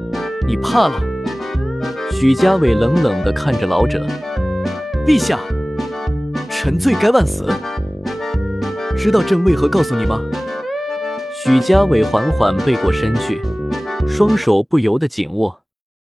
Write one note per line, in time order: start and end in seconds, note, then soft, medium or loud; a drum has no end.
0.00 0.19 A#1 medium
0.00 0.18 A#4 medium
0.12 0.27 A#3 medium
0.12 0.27 D4 medium
0.12 0.28 G4 medium
0.12 0.42 A4 medium
0.12 snare medium
0.42 0.76 C2 loud
0.42 0.73 G4 medium
0.42 kick medium
0.69 0.76 D#4 medium
0.69 0.77 G4 medium
0.69 0.99 A#4 medium
0.69 snare medium
0.83 0.97 C4 medium
0.83 0.98 D#4 medium
0.83 0.98 G4 medium
0.83 snare soft
0.98 1.32 C2 medium
0.98 1.29 A4 medium
0.98 kick medium
1.24 1.32 D#4 medium
1.24 1.58 G4 medium
1.24 1.33 A4 medium
1.24 snare medium
1.38 1.53 C4 medium
1.38 1.54 D#4 medium
1.38 1.54 F#4 medium
1.38 snare medium
1.55 1.88 C3 medium
1.55 2.00 A#4 medium
1.55 kick medium
1.80 1.89 D#4 medium
1.80 1.89 G4 medium
1.80 snare medium
1.95 2.10 C4 medium
1.95 2.10 D#4 medium
1.95 2.11 G4 medium
1.95 2.12 A4 medium
2.10 2.36 F#2 medium
2.10 2.41 G4 medium
2.10 kick medium
2.10 snare soft
2.37 2.65 D#2 medium
2.37 2.52 C4 medium
2.37 2.53 D#4 medium
2.37 2.53 G4 medium
2.37 2.55 A4 medium
2.37 snare medium
2.53 2.66 A#4 medium
2.53 snare soft
2.66 3.01 D2 loud
2.66 3.10 C5 medium
2.66 kick medium
2.81 snare soft
2.94 3.02 D4 medium
2.94 3.03 F#4 medium
2.94 snare medium
3.08 3.23 A3 medium
3.08 3.23 D4 medium
3.08 3.24 F#4 medium
3.08 3.25 D5 medium
3.23 3.58 D2 medium
3.23 3.53 D#5 medium
3.23 kick medium
3.50 3.58 D4 medium
3.50 3.59 A4 medium
3.50 3.80 D5 medium
3.50 snare medium
3.64 3.80 A3 medium
3.64 3.80 D4 medium
3.64 3.81 A4 medium
3.80 4.14 D3 medium
3.80 3.91 D5 loud
3.80 kick medium
3.91 4.24 D#5 loud
4.06 4.15 D4 medium
4.06 4.16 F#4 medium
4.06 snare medium
4.21 4.36 A3 medium
4.21 4.37 D4 medium
4.21 4.37 F#4 medium
4.21 4.37 D5 medium
4.35 4.71 F#2 medium
4.35 4.66 C5 loud
4.35 kick medium
4.63 4.79 A3 medium
4.63 4.79 D4 medium
4.63 4.80 F#4 medium
4.63 4.95 D5 medium
4.63 snare medium
4.93 5.28 D2 medium
4.93 5.22 C5 medium
4.93 kick medium
5.20 5.28 D4 medium
5.20 5.29 A4 medium
5.20 5.51 A#4 medium
5.20 snare medium
5.34 5.49 A3 medium
5.34 5.50 D4 medium
5.34 5.50 F#4 medium
5.50 5.84 D2 medium
5.50 6.35 A4 medium
5.50 kick medium
5.77 5.85 D4 medium
5.77 5.86 A4 medium
5.77 snare medium
5.91 6.06 A3 medium
5.91 6.06 D4 medium
5.91 6.07 F#4 medium
6.07 6.41 D3 medium
6.07 kick medium
6.34 6.42 D4 medium
6.34 6.43 F#4 medium
6.34 snare medium
6.48 6.63 A3 medium
6.48 6.64 D4 medium
6.48 6.64 A4 medium
6.64 6.98 F#2 medium
6.64 kick medium
6.90 7.05 A3 medium
6.90 7.06 D4 medium
6.90 7.06 F#4 medium
6.90 snare medium
7.20 7.54 G1 loud
7.20 kick medium
7.48 7.55 D4 medium
7.48 7.56 G4 loud
7.48 snare medium
7.62 7.76 A#3 medium
7.62 7.77 D4 medium
7.62 7.77 G4 medium
7.62 snare soft
7.77 8.11 G1 medium
7.77 kick medium
8.04 8.12 D4 medium
8.04 8.13 G4 medium
8.04 8.36 A4 medium
8.04 snare medium
8.19 8.34 A#3 medium
8.19 8.34 D4 medium
8.19 8.34 A#4 medium
8.34 8.68 G2 medium
8.34 8.64 A#4 medium
8.34 kick medium
8.62 8.69 D4 medium
8.62 8.70 G4 medium
8.62 9.23 A4 medium
8.62 snare medium
8.76 8.90 A#3 medium
8.76 8.91 D4 medium
8.76 8.91 G4 medium
8.91 9.25 C2 medium
8.91 kick medium
9.04 snare soft
9.18 9.33 A#3 medium
9.18 9.33 D4 medium
9.18 9.34 G4 medium
9.18 9.48 G4 medium
9.18 snare medium
9.47 9.82 D2 loud
9.47 9.74 F#4 medium
9.47 kick medium
9.62 snare soft
9.75 9.82 D4 medium
9.75 9.83 F#4 medium
9.75 9.90 A4 medium
9.75 snare medium
9.89 10.03 A3 medium
9.89 10.04 D4 medium
9.89 10.04 F#4 medium
9.89 10.36 A#4 medium
10.04 10.38 D2 medium
10.04 kick medium
10.04 snare soft
10.31 10.39 D4 medium
10.31 10.40 A4 medium
10.31 10.62 C5 medium
10.31 snare medium
10.45 10.60 A3 medium
10.45 10.61 D4 medium
10.45 10.61 F#4 medium
10.45 snare soft
10.62 11.42 D5 loud
10.88 10.95 D4 medium
10.88 10.96 A4 medium
11.01 11.16 A3 medium
11.01 11.17 D4 medium
11.01 11.17 A4 medium
11.17 snare soft
11.45 11.59 A3 medium
11.45 11.60 D4 medium
11.45 11.60 F#4 medium
11.45 11.75 C5 medium
11.45 snare medium
11.60 snare medium
11.73 12.08 D2 loud
11.73 12.18 D5 medium
11.73 kick medium
12.01 12.08 D4 medium
12.01 12.09 F#4 medium
12.01 snare medium
12.14 12.29 A3 medium
12.14 12.30 D4 medium
12.14 12.30 A4 medium
12.14 12.61 C5 medium
12.14 snare soft
12.30 12.64 D2 medium
12.30 kick medium
12.57 12.65 D4 medium
12.57 12.66 F#4 medium
12.57 12.87 A#4 medium
12.57 snare medium
12.71 12.86 A3 medium
12.71 12.86 D4 medium
12.71 12.87 F#4 medium
12.71 snare medium
12.87 13.21 D2 medium
12.87 13.18 A4 loud
12.87 kick medium
13.13 13.28 A3 medium
13.13 13.29 D4 medium
13.13 13.29 F#4 medium
13.13 13.46 G4 medium
13.13 snare medium
13.43 13.52 A1 medium
13.43 13.75 F#4 medium
13.43 kick medium
13.43 snare soft
13.58 13.75 D2 medium
13.70 13.78 D4 medium
13.70 14.01 G4 medium
13.70 13.79 A4 medium
13.70 snare medium
13.84 13.99 A3 medium
13.84 14.00 D4 soft
13.84 14.00 F#4 medium
14.00 14.34 D2 loud
14.00 14.27 F#4 medium
14.00 kick medium
14.14 snare soft
14.28 14.35 D4 medium
14.28 14.38 A4 medium
14.28 14.36 A4 medium
14.28 snare medium
14.37 14.45 A#4 medium
14.41 14.47 A3 medium
14.41 14.47 D4 medium
14.41 14.47 F#4 medium
14.41 14.47 A4 medium